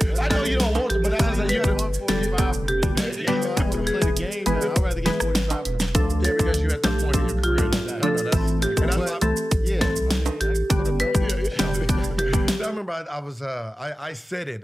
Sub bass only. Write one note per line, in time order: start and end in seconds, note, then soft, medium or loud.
0.01 0.47 A1 loud
0.45 0.79 C2 medium
0.90 1.12 A1 loud
1.19 1.53 G1 loud
1.64 1.98 G1 loud
2.08 2.94 F1 medium
3.57 3.91 E1 loud
4.02 4.24 E1 medium
4.46 4.58 G#1 loud
4.76 5.10 E1 loud
5.21 5.54 G#1 loud
5.65 5.96 E1 medium
5.95 6.29 D2 loud
6.39 6.73 D2 medium
6.84 7.69 B1 medium
8.33 8.66 A1 loud
8.77 8.99 A1 medium
9.22 9.33 C2 medium
9.52 9.97 A1 loud
9.96 10.29 C2 medium
10.40 10.63 A1 medium
10.70 11.04 G1 loud
11.15 11.48 G1 loud
11.59 12.44 F1 medium